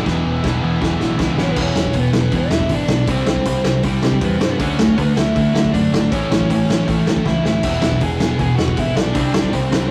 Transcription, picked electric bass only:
0.06 0.21 E1 loud
0.25 0.40 E1 medium
0.44 0.59 E1 loud
0.63 0.77 E1 medium
0.81 0.96 E1 loud
1.01 1.16 A1 medium
1.20 1.34 C#2 medium
1.38 1.53 G#1 medium
1.57 1.71 E1 medium
1.75 1.90 E1 medium
1.94 2.09 E1 loud
2.15 2.28 E1 medium
2.32 2.46 E1 loud
2.51 2.66 E2 medium
2.70 2.84 G#1 medium
2.88 3.03 B1 medium
3.08 3.22 C2 loud
3.26 3.41 C2 medium
3.46 3.60 C2 loud
3.65 3.79 C2 medium
3.84 3.98 C2 loud
4.03 4.17 C3 medium
4.21 4.36 E2 medium
4.41 4.55 G2 medium
4.60 4.74 D2 medium
4.79 4.93 D2 medium
4.98 5.12 D2 loud
5.18 5.32 D2 medium
5.36 5.50 D2 loud
5.55 5.69 D3 medium
5.74 5.88 F#2 medium
5.94 6.07 G#1 medium
6.12 6.26 A1 medium
6.30 6.44 A1 medium
6.50 6.64 A1 loud
6.69 6.83 A1 medium
6.88 7.02 A1 loud
7.08 7.21 A2 medium
7.26 7.40 C#2 medium
7.45 7.59 D2 medium
7.64 7.78 E1 medium
7.83 7.97 E1 medium
8.02 8.16 E1 loud
8.20 8.34 E1 medium
8.40 8.54 E1 loud
8.59 8.73 E2 medium
8.78 8.92 G#1 medium
8.96 9.11 B1 medium
9.15 9.29 C2 medium
9.33 9.48 C2 medium
9.53 9.68 C2 loud
9.71 9.86 C2 medium

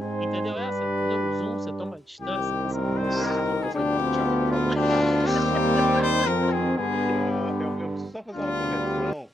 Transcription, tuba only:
0.01 0.56 G#2 medium
0.56 1.91 G2 medium
2.20 3.72 C2 medium
3.77 5.29 D2 loud
5.28 6.29 D#2 loud
6.27 6.78 F2 medium
6.79 8.07 G2 medium
8.36 9.13 D2 medium

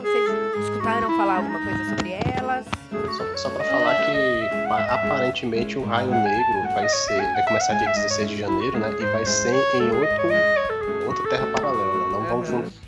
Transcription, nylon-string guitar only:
0.01 0.42 C#3 medium
0.27 0.46 G#3 soft
0.27 0.46 C#4 soft
0.27 0.47 E4 medium
0.27 0.47 G#4 medium
0.55 0.96 G#2 medium
0.82 1.00 G#3 medium
0.82 1.00 C#4 soft
0.82 1.00 E4 medium
0.82 1.00 G#4 medium
1.08 1.48 C#3 medium
1.35 1.53 G#3 medium
1.35 1.52 C#4 medium
1.35 1.53 E4 medium
1.35 1.53 G#4 medium
1.60 2.01 G#2 medium
1.87 2.05 G#3 medium
1.87 2.05 C#4 medium
1.87 2.05 E4 medium
1.87 2.06 G#4 medium
2.13 2.53 F#2 medium
2.39 2.57 A3 medium
2.39 2.58 C#4 medium
2.39 2.58 F#4 medium
2.39 2.58 A4 medium
2.66 3.07 C#3 medium
2.91 3.10 A3 medium
2.91 3.10 C#4 medium
2.91 3.11 F#4 medium
2.91 3.10 A4 medium
3.19 3.60 F#2 medium
3.45 3.63 A3 medium
3.45 3.63 C#4 medium
3.45 3.64 F#4 medium
3.45 3.64 A4 medium
3.71 4.11 C#3 medium
3.97 4.15 A3 medium
3.97 4.16 C#4 medium
3.97 4.16 F#4 medium
3.97 4.16 A4 medium
4.25 4.65 C#3 soft
4.50 4.68 G#3 medium
4.50 4.68 C#4 medium
4.50 4.69 E4 medium
4.50 4.69 G#4 medium
4.76 5.17 G#2 medium
5.02 5.21 G#3 medium
5.02 5.21 C#4 medium
5.02 5.21 E4 medium
5.02 5.22 G#4 medium
5.29 5.70 C#3 medium
5.54 5.73 G#3 medium
5.54 5.73 C#4 medium
5.54 5.74 E4 medium
5.54 5.74 G#4 medium
5.82 6.23 G#2 medium
6.09 6.27 G#3 medium
6.09 6.27 C#4 medium
6.09 6.27 E4 medium
6.09 6.28 G#4 medium
6.36 6.76 F#2 medium
6.62 6.80 A3 medium
6.62 6.80 C#4 medium
6.62 6.81 F#4 medium
6.62 6.81 A4 medium
6.89 7.29 C#3 medium
7.14 7.33 A3 medium
7.14 7.33 C#4 medium
7.14 7.33 F#4 medium
7.14 7.33 A4 medium
7.42 7.82 C#3 medium
7.69 7.86 G#3 medium
7.69 7.86 C#4 soft
7.69 7.87 E4 medium
7.69 7.87 G#4 medium
7.94 8.35 G#2 medium
8.20 8.38 G#3 medium
8.20 8.39 C#4 medium
8.20 8.39 E4 medium
8.20 8.39 G#4 medium
8.47 8.88 C#3 medium
8.73 8.91 G#3 medium
8.73 8.92 C#4 medium
8.73 8.92 E4 medium
8.73 8.93 G#4 medium
9.00 9.41 G#2 medium
9.25 9.44 G#3 medium
9.25 9.44 C#4 medium
9.25 9.45 E4 medium
9.25 9.45 G#4 medium
9.53 9.94 C#3 medium
9.79 9.98 G#3 medium
9.79 9.98 C#4 medium
9.79 9.99 E4 medium
9.79 9.99 G#4 medium
10.08 10.48 G#2 medium
10.32 10.51 G#3 medium
10.32 10.51 C#4 medium
10.32 10.52 E4 medium
10.32 10.52 G#4 medium
10.62 11.02 F#2 medium
10.87 11.05 A3 medium
10.87 11.05 C#4 medium
10.87 11.06 F#4 medium
10.87 11.06 A4 medium
11.14 11.55 C#3 medium
11.40 11.58 A3 medium
11.40 11.59 C#4 medium
11.40 11.59 F#4 medium
11.40 11.59 A4 medium
11.68 12.09 F#2 medium
11.94 12.12 A3 medium
11.94 12.12 C#4 soft
11.94 12.13 F#4 medium
11.94 12.13 A4 medium
12.21 12.62 C#3 medium
12.47 12.65 A3 medium
12.47 12.66 C#4 medium
12.47 12.66 F#4 medium
12.47 12.66 A4 medium

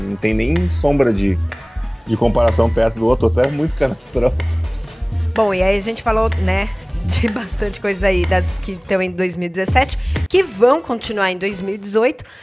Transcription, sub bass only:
0.32 0.47 E1 loud
0.45 0.82 E2 loud
0.80 0.98 E1 medium
1.17 1.25 E1 loud
1.28 1.46 E2 medium
1.76 1.94 E1 medium
2.24 2.39 E1 loud
2.37 2.73 E2 loud
2.72 2.90 E1 medium
3.09 3.17 E1 loud
3.20 3.38 E2 medium
3.68 3.85 E1 medium
4.16 4.31 E1 loud
4.29 4.65 E2 medium
4.64 4.82 E1 medium
5.01 5.09 E1 loud
5.12 5.30 E2 medium
5.60 5.78 E1 medium
6.08 6.23 E1 loud
6.21 6.57 E2 loud
6.56 6.74 E1 medium
6.93 7.01 E1 loud
7.04 7.22 E2 medium
7.52 7.70 E1 medium
8.00 8.14 E1 loud
8.13 8.49 E2 loud
8.48 8.66 E1 medium
9.92 10.06 E1 loud
10.05 10.26 E2 loud

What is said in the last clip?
Não tem nem sombra de, de comparação perto do outro. O outro é muito canastrão. Bom, e aí a gente falou, né, de bastante coisa aí das que estão em 2017, que vão continuar em 2018.